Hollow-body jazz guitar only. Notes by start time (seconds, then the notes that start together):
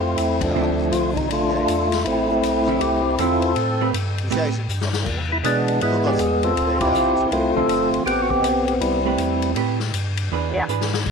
0.55 D3 F3 C4 E4
2.67 D3 F3 C4 E4
3.19 D3 F3 C4 E4
3.81 A3 C4 G4 B4
4.31 A3 C4 G4 B4
5.44 E3 B3 D4 G#4
6.06 E3 B3 D4 G#4
7.57 D3 F3 C4
9.05 A3 C4 G4 B4
9.55 A3 C4 G4 B4
10.32 E3 D4 G#4 B4
10.69 E3 D4 G#4 B4